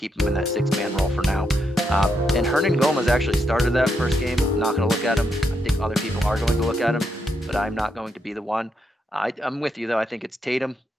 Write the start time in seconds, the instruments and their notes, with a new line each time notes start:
0.19 fingered electric bass C#2, tine electric piano D#4 F4 G#4 C5, kick, closed hi-hat
0.46 closed hi-hat
0.59 fingered electric bass C#3
0.71 snare, closed hi-hat
0.98 fingered electric bass C#2, kick, closed hi-hat
1.24 fingered electric bass C#2, kick, closed hi-hat
1.50 fingered electric bass C2, kick, closed hi-hat
1.77 tine electric piano C5 F5, snare, closed hi-hat
1.90 fingered electric bass D#2
2.03 fingered electric bass A#1, tine electric piano A#4 D#5, kick, closed hi-hat
2.16 fingered electric bass C2, tine electric piano F4 C5
2.29 fingered electric bass C#2, tine electric piano D#4 F4 G#4 A#4, kick, closed hi-hat
2.37 tine electric piano B4
2.43 snare
2.56 closed hi-hat
2.68 fingered electric bass C#3
2.81 snare, closed hi-hat
3.08 fingered electric bass C#2, kick, closed hi-hat
3.33 fingered electric bass C#2, kick, closed hi-hat
3.60 fingered electric bass B1, tine electric piano D#4 F4 G#4 B4, kick, closed hi-hat
3.86 snare, closed hi-hat
3.99 fingered electric bass D#2
4.12 fingered electric bass F#1, kick, snare, closed hi-hat
4.25 fingered electric bass F1, snare
4.38 fingered electric bass F#1, tine electric piano C#4 D#4 G#4 A#4, kick, closed hi-hat
4.64 closed hi-hat
4.77 fingered electric bass F#2
4.90 snare, closed hi-hat
5.17 fingered electric bass F#1, kick, closed hi-hat
5.31 snare
5.43 fingered electric bass F#1, kick, closed hi-hat
5.69 fingered electric bass F1, kick, closed hi-hat
5.96 snare, closed hi-hat
6.09 fingered electric bass F#1
6.21 fingered electric bass C2, kick, closed hi-hat
6.34 fingered electric bass C#2, snare
6.47 fingered electric bass D#2, tine electric piano C#4 F4 F#4 A#4, kick, closed hi-hat
6.61 snare
6.74 closed hi-hat
6.87 fingered electric bass D#3
7.00 snare, closed hi-hat
7.27 fingered electric bass D#2, kick, closed hi-hat
7.41 snare
7.52 fingered electric bass G#1, tine electric piano C4 D#4 F#4 A4, kick, closed hi-hat
7.79 fingered electric bass F#1, kick, closed hi-hat
8.06 snare, closed hi-hat
8.19 fingered electric bass A1, tine electric piano A4 D#5
8.32 tine electric piano F#4 C5, kick, snare, open hi-hat
8.45 fingered electric bass F#1, tine electric piano D#4 A4, snare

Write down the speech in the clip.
keep him in that six man role for now. Uh, and Hernangomez actually started that first game. Not going to look at him. I think other people are going to look at him, but I'm not going to be the one. I, am with you though. I think it's Tatum